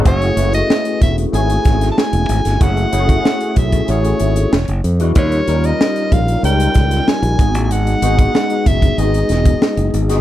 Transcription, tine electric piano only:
\new Staff \with { instrumentName = "Tine electric piano" } { \time 4/4 \key fis \dorian \tempo 4 = 94 <a cis' e' fis' gis'>16 r16 <a cis' e' fis' b'>4 r8 <a cis' e' fis' gis'>4. r8 | <a cis' e' fis' gis'>16 r16 <a cis' e' fis' gis'>4 r8 <a cis' e' fis' gis'>4 r8. <gis d' e' fis' b'>16 | <g cis' dis' eis' ais'>16 r16 <g cis' dis' eis' ais'>4 r8 <g cis' dis' eis' ais'>4. <gis b dis' fis' gis'>8~ | <gis b dis' fis' gis'>16 r16 <gis b dis' fis' gis'>4 r8 <gis b dis' fis' gis'>4~ <gis b dis' fis' gis'>16 r8 <gis b dis' fis' gis'>16 | }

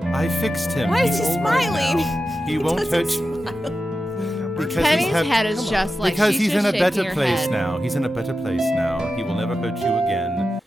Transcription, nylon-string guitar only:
\new Staff \with { instrumentName = "Nylon-string guitar" } { \clef bass \time 4/4 \key a \minor \tempo 4 = 69 << { r1 | r1 | \key c \major c''4. e''8 d''4 f''4 | } \\ { f,16 d16 f16 e16 f16 d'16 d16 f16 e,16 e16 b,16 a,16 b,16 d'16 e16 b,16 | a,16 e16 a16 g16 a16 c'16 e16 a16 e16 a16 e16 d16 a16 c'16 e16 a16 | \tuplet 3/2 { c8 e8 c'8 e'8 c'8 e8 b,8 f8 f'8 g'8 f'8 g8 } | } >> }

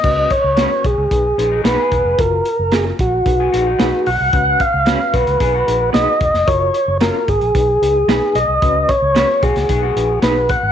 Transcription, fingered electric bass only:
\new Staff \with { instrumentName = "Fingered electric bass" } { \clef bass \time 4/4 \key b \lydian \tempo 4 = 112 cis,8 r16 cis,8 r16 b,,16 cis,16 b,,8 ais,,8 b,,16 r16 e,,16 eis,,16 | fis,,8 r16 fis,,8. ais,,8 b,,8 ais,,8 b,,16 r16 b,,16 bis,,16 | cis,8 r16 cis,8 r16 b,,16 cis,16 b,,8 ais,,8 b,,16 r16 e,,16 eis,,16 | fis,,8 r16 fis,,8 r16 gis,,16 ais,,16 b,,8 cis,8 b,,16 r16 b,,16 bis,,16 |
cis,8 r16 cis,8 r16 b,,16 cis,16 b,,8 ais,,8 b,,8. gis,,16 | }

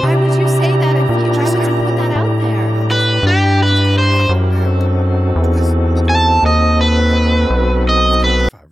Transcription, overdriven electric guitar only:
\new Staff \with { instrumentName = "Overdriven electric guitar" } { \time 12/8 \key c \lydian \tempo 4. = 56 r1 b'8 g'8 b'8 c''8 | r2 r8 a''8 dis''8 b'4. dis''8 b'8 | }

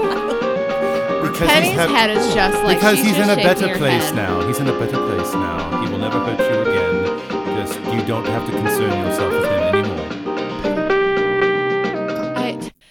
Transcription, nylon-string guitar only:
\new Staff \with { instrumentName = "Nylon-string guitar" } { \time 4/4 \key c \minor \tempo 4 = 113 << { <bes des' g'>8. <bes des' g'>8. <bes des' g'>16 r16 <bes des' g'>8 r16 <bes des' g'>8. <bes des' g'>16 r16 | <c' ees' g'>8. r16 <c' ees' g'>16 <c' ees' g'>16 <c' ees' g'>4 <c' ees' g'>8. <c' ees' g'>8. | <aes c' f'>8. <aes c' f'>8 <aes c' f'>8. <f b d'>8 r16 <f b d'>8. <f b d'>8 | <bes ees' g'>8 <bes ees' g'>16 r16 <bes ees' g'>8 r16 <bes ees' g'>16 <bes ees' g'>8. <bes ees' g'>8. <bes ees' g'>8 |
<bes ees' g'>8. r16 <bes ees' g'>8 <bes ees' g'>8. r16 <bes ees' g'>8 r16 <bes ees' g'>8. | <g bes ees'>8. r16 <g bes ees'>16 r16 <g bes ees'>8 r16 <g bes ees'>16 <g bes ees'>8 r16 <g bes ees'>8. | } \\ { ees4 bes,4 ees4 bes,4 | aes4 ees4 aes4 ees4 | d4 d4 g,4 d4 | c4 g,4 c4 g,4 |
c4 g,4 c4 g,4 | c4 g,4 c4 g,4 | } >> }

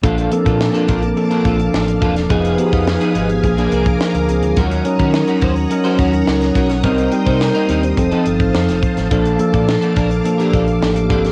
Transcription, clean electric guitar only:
\new Staff \with { instrumentName = "Clean electric guitar" } { \time 4/4 \key bes \major \tempo 4 = 106 <d' f' a'>8 r16 <d' f' a'>16 r16 <d' f' a'>16 <d' f' bes'>16 r8 <d' f' bes'>16 <d' f' a'>16 r8. <d' f' a'>16 r16 | <ces' ees' aes'>8 r16 <ces' ees' bes'>16 r16 <ces' ees' aes'>16 <ces' ees' aes'>16 r8 <bes d' aes'>16 <bes d' aes'>16 r4 r16 | <des' ges' bes'>8 r16 <des' ges' bes'>16 r16 <des' ges' bes'>16 <des' ges' c''>16 r8 <des' ges' c''>16 <des' ges' bes'>16 r8. <des' ges' bes'>16 r16 | <c' ees' bes'>8 r16 <c' ees' c''>16 r16 <c' ees' bes'>16 <c' ees' bes'>16 r8 <c' ees' a'>16 r4. |
<bes d' a'>8 r16 <bes d' a'>16 r16 <bes d' a'>16 <bes d' bes'>16 r8 <bes d' bes'>16 <bes d' a'>16 r8. <bes d' a'>16 r16 | }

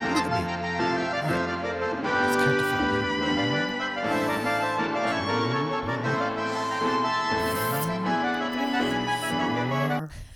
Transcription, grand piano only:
\new Staff \with { instrumentName = "Grand piano" } { \clef bass \time 4/4 \key a \phrygian \tempo 4 = 120 << { <f, c f a f'>4. <c, c f a f'>8 r8 <f, c f a f'>4. | <g,, g, d g b g'>4. <d, d g b g'>8 r8 <g,, g, d g b g'>4. | <a,, a, e a d' a'>4. <e,, e, e a d' a'>8 <a,, a, e a cis' a'>8 <e,, e, e a cis' a'>4. | <a,, a, e a c' a'>4. <e,, e, e a c' a'>8 r8 <a,, a, e a c' a'>4. |
<e, e b d' gis'>4. <b,, b, e b d' gis'>8 r8 <e, e b d' gis'>4. | } \\ { r2. r8 r32 e,32 f,32 fis,32 | r1 | r2. r8 r32 fis,,32 g,,32 gis,,32 | r1 |
r1 | } >> }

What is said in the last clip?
Look at me. All right. Let's count to five. Ready? One, One, two. Breathe in. Three, three, four,